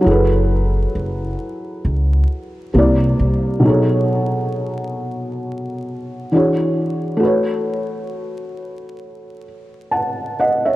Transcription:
0.01 2.68 F#3 medium
0.01 2.69 E4 medium
0.06 0.84 F#1 medium
0.06 2.71 G#4 medium
0.06 2.72 A4 medium
0.11 2.73 B4 medium
0.95 1.34 F#1 medium
1.85 2.24 C#2 medium
2.74 3.13 C2 medium
2.74 3.64 C3 medium
2.74 3.64 A#3 medium
2.74 3.65 E4 medium
2.79 3.66 D5 medium
3.19 3.58 C2 medium
3.60 6.26 B2 medium
3.60 6.27 F#3 medium
3.60 6.28 D#4 medium
3.65 6.29 G#4 medium
3.65 6.30 A4 medium
3.69 6.31 C#5 medium
6.32 7.22 E3 medium
6.32 7.22 D4 medium
6.32 7.18 F#4 medium
6.32 7.24 G#4 medium
6.37 7.24 C#5 medium
7.17 10.74 A3 medium
7.17 10.75 F#4 medium
7.23 10.76 B4 medium
7.23 9.44 C#5 medium
9.91 10.34 F#5 soft
9.91 10.34 A5 medium
10.40 10.65 D#5 medium
10.40 10.65 F#5 medium
10.65 10.76 C#5 medium
10.65 10.76 E5 medium

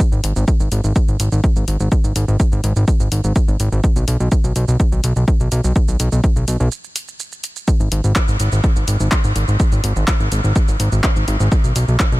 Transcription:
0.12 0.21 G#1 medium
0.12 shaker soft
0.24 0.33 G#1 medium
0.24 open hi-hat loud
0.24 shaker medium
0.36 0.45 G#1 medium
0.36 shaker soft
0.48 kick loud
0.48 shaker medium
0.60 0.69 G#1 medium
0.60 shaker soft
0.72 0.81 G#1 loud
0.72 open hi-hat medium
0.72 shaker medium
0.84 0.93 G#1 medium
0.84 shaker soft
0.96 kick loud
0.96 shaker medium
1.08 1.17 G#1 medium
1.08 shaker soft
1.20 1.29 G#1 medium
1.20 open hi-hat loud
1.20 shaker medium
1.32 1.41 G#1 medium
1.32 shaker soft
1.44 kick loud
1.44 shaker medium
1.56 1.65 G#1 medium
1.56 shaker soft
1.68 1.77 G#1 loud
1.68 open hi-hat medium
1.68 shaker medium
1.80 1.89 G#1 loud
1.80 shaker soft
1.92 kick loud
1.92 shaker medium
2.04 2.13 G#1 medium
2.04 shaker soft
2.16 2.25 G#1 loud
2.16 open hi-hat loud
2.16 shaker medium
2.28 2.37 G#1 medium
2.28 shaker soft
2.40 kick loud
2.40 shaker medium
2.52 2.61 G#1 medium
2.52 shaker soft
2.64 2.73 G#1 loud
2.64 open hi-hat medium
2.64 shaker medium
2.76 2.85 G#1 medium
2.76 shaker soft
2.88 kick loud
2.88 shaker medium
3.00 3.09 G#1 medium
3.00 shaker soft
3.12 3.21 G#1 medium
3.12 open hi-hat loud
3.12 shaker medium
3.24 3.33 G#1 medium
3.24 shaker soft
3.36 kick loud
3.36 shaker medium
3.48 3.57 G#1 medium
3.48 shaker soft
3.60 3.69 G#1 loud
3.60 open hi-hat medium
3.60 shaker medium
3.72 3.81 G#1 loud
3.72 shaker soft
3.84 kick loud
3.84 shaker medium
3.96 4.05 B1 medium
3.96 shaker soft
4.08 4.17 B1 loud
4.08 open hi-hat loud
4.08 shaker medium
4.20 4.29 B1 medium
4.20 shaker soft
4.32 kick loud
4.32 shaker medium
4.44 4.53 B1 medium
4.44 shaker soft
4.56 4.65 B1 loud
4.56 open hi-hat medium
4.56 shaker medium
4.68 4.77 B1 medium
4.68 shaker soft
4.80 kick loud
4.80 shaker medium
4.92 5.01 B1 medium
4.92 shaker soft
5.04 5.13 B1 loud
5.04 open hi-hat loud
5.04 shaker medium
5.16 5.25 B1 medium
5.16 shaker soft
5.28 kick loud
5.28 shaker medium
5.40 5.49 B1 medium
5.40 shaker soft
5.52 5.61 B1 loud
5.52 open hi-hat medium
5.52 shaker medium
5.64 5.73 B1 medium
5.64 shaker soft
5.76 kick loud
5.76 shaker medium
5.88 5.97 B1 medium
5.88 shaker soft
6.00 6.09 B1 loud
6.00 open hi-hat loud
6.00 shaker medium
6.12 6.21 B1 medium
6.12 shaker soft
6.24 kick loud
6.24 shaker medium
6.36 6.45 B1 medium
6.36 shaker soft
6.48 6.57 B1 loud
6.48 open hi-hat medium
6.48 shaker medium
6.60 6.69 B1 medium
6.60 shaker soft
6.72 shaker medium
6.84 shaker soft
6.96 open hi-hat loud
6.96 shaker medium
7.08 shaker soft
7.20 shaker medium
7.32 shaker soft
7.44 open hi-hat medium
7.44 shaker medium
7.56 shaker soft
7.68 kick loud
7.68 shaker medium
7.80 7.89 G#1 medium
7.80 shaker soft
7.92 8.01 G#1 loud
7.92 open hi-hat loud
7.92 shaker medium
8.04 8.13 G#1 medium
8.04 shaker soft
8.16 kick loud
8.16 clap loud
8.16 shaker medium
8.28 8.37 G#1 medium
8.28 shaker soft
8.40 8.49 G#1 loud
8.40 open hi-hat loud
8.40 shaker medium
8.52 8.61 G#1 medium
8.52 shaker soft
8.64 kick loud
8.64 shaker medium
8.76 8.85 G#1 medium
8.76 shaker soft
8.88 8.97 G#1 loud
8.88 open hi-hat loud
8.88 shaker medium
9.00 9.09 G#1 medium
9.00 shaker soft
9.12 kick loud
9.12 clap loud
9.12 shaker medium
9.24 9.33 G#1 medium
9.24 shaker soft
9.36 9.45 G#1 medium
9.36 open hi-hat loud
9.36 shaker medium
9.48 9.57 G#1 medium
9.48 shaker soft
9.60 kick loud
9.60 shaker medium
9.72 9.81 G#1 medium
9.72 shaker soft
9.84 9.93 G#1 loud
9.84 open hi-hat loud
9.84 shaker medium
9.96 10.05 G#1 medium
9.96 shaker soft
10.08 kick loud
10.08 clap loud
10.08 shaker medium
10.20 10.29 G#1 medium
10.20 shaker soft
10.32 10.41 G#1 loud
10.32 open hi-hat loud
10.32 shaker medium
10.44 10.53 G#1 medium
10.44 shaker soft
10.56 kick loud
10.56 shaker medium
10.68 10.77 G#1 medium
10.68 shaker soft
10.80 10.89 G#1 loud
10.80 open hi-hat loud
10.80 shaker medium
10.92 11.01 G#1 medium
10.92 shaker soft
11.04 kick loud
11.04 clap loud
11.04 shaker medium
11.16 11.25 G#1 medium
11.16 shaker soft
11.28 11.37 G#1 loud
11.28 open hi-hat medium
11.28 shaker medium
11.40 11.49 G#1 loud
11.40 shaker soft
11.52 kick loud
11.52 shaker medium
11.64 11.73 B1 medium
11.64 shaker soft
11.76 11.85 B1 loud
11.76 open hi-hat loud
11.76 shaker medium
11.88 11.97 B1 medium
11.88 shaker soft
12.00 kick loud
12.00 clap loud
12.00 shaker medium
12.12 12.20 B1 medium
12.12 shaker soft

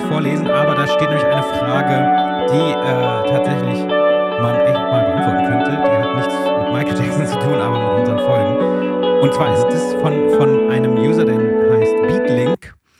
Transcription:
0.00 1.74 F#3 medium
0.00 0.49 B3 medium
0.00 0.13 E4 medium
0.00 0.12 G#4 medium
0.25 0.67 D4 medium
0.46 0.88 A4 medium
0.46 1.36 D5 loud
0.68 1.53 D4 medium
0.89 1.31 A4 medium
1.11 2.83 C#4 medium
1.32 2.17 A4 medium
1.32 1.78 E5 loud
1.53 1.95 D4 medium
1.74 3.45 F#3 medium
1.74 2.42 F#5 loud
1.96 2.38 D4 medium
2.18 2.59 A4 medium
2.39 3.24 D4 medium
2.39 3.08 B4 loud
2.60 3.02 A4 medium
3.03 3.88 A4 medium
3.03 3.48 C#5 medium
3.25 3.67 D4 medium
3.45 5.17 F#3 medium
3.67 4.10 D4 medium
3.89 4.31 A4 medium
3.89 4.78 D5 medium
4.10 4.96 D4 medium
4.32 4.74 A4 medium
4.54 6.25 C#4 medium
4.75 5.59 A4 medium
4.75 5.21 E5 loud
4.96 5.39 D4 medium
5.17 6.89 F#3 medium
5.17 5.83 F#5 loud
5.39 5.82 D4 medium
5.60 6.02 A4 medium
5.83 6.66 D4 medium
5.83 6.50 C#5 loud
6.03 6.45 A4 medium
6.46 6.98 A4 medium
6.46 6.91 D5 medium
6.67 7.10 D4 medium
6.90 8.60 F#3 medium
7.10 7.52 D4 medium
7.32 7.75 G#4 medium
7.32 8.12 B4 loud
7.53 8.38 D4 medium
7.75 8.17 G#4 medium
7.97 9.68 B3 medium
8.11 8.21 D5 medium
8.18 9.03 G#4 medium
8.18 8.63 C#5 loud
8.39 8.81 D4 medium
8.60 10.32 F#3 medium
8.60 9.04 B4 loud
8.82 9.24 D4 medium
9.03 9.46 G#4 medium
9.03 9.83 B4 loud
9.25 10.10 D4 medium
9.46 10.14 G#4 medium
9.68 11.39 B3 medium
9.83 9.92 B4 medium
9.91 11.19 A4 loud
10.11 10.41 D4 medium
10.33 12.13 A3 medium
10.54 10.96 E4 medium
10.96 11.81 E4 medium
11.20 12.06 A4 loud
11.39 12.03 B3 medium
11.82 12.12 E4 medium
12.04 12.54 B3 medium
12.04 12.54 B4 medium
12.25 12.54 D4 medium
12.46 12.54 G#4 medium

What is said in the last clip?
vorlesen, aber da steht nämlich eine Frage, die äh, tatsächlich man echt mal beantworten könnte. Die hat nichts mit Michael Jackson zu tun, aber mit unseren Folgen. Und zwar Mhm. ist das von, von einem User, der heißt Beatlink.